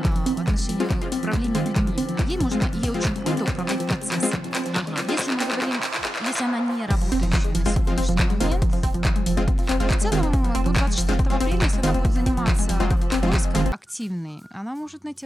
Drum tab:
CC |----------------|----------------|----------------|----------------|
HH |xxoxxxoxxxoxxxox|xxoxxxoxxxoxxxox|xxoxxxoxxxoxxxox|xxoxxxoxxxox----|
CP |x---x---x---x---|x---x---x---x---|x-x-x-x-x-x-x-x-|xxxxxxxxxxxx----|
BD |o---o---o---o---|o---o-o-o-o-o---|o---o---o---o---|o---o-o-o-o-----|

CC |x---------------|----------------|----------------|----------------|
HH |xxoxxxoxxxoxxxox|xxoxxxoxxxoxxxox|xxoxxxoxxxoxxxox|xxoxxxoxxxoxxxox|
CP |----x-------x---|----x-----x-x---|----x-------x---|----x-----x-x---|
BD |o---o---o---o---|o-o-o---o---o---|o---o---o---o---|o-o-o---o---o---|